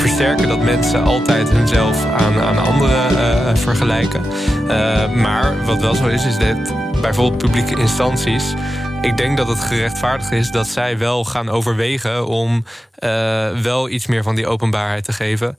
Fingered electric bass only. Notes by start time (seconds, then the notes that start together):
Already playing: D2
0.38 A1
1.28 D3
1.51 D2
1.74 D2
2.20 A1
3.10 B1
3.33 A1
3.56 G1
4.48 D2
4.71 D2
4.96 G1
5.43 G1
6.42 D2
6.69 D2
6.94 G1
7.47 G1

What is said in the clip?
versterken dat mensen altijd hunzelf aan, aan anderen uh, vergelijken. Maar wat wel zo is, is dat bijvoorbeeld publieke instanties ik denk dat het gerechtvaardigd is dat zij wel gaan overwegen om uh, wel iets meer van die openbaarheid te geven.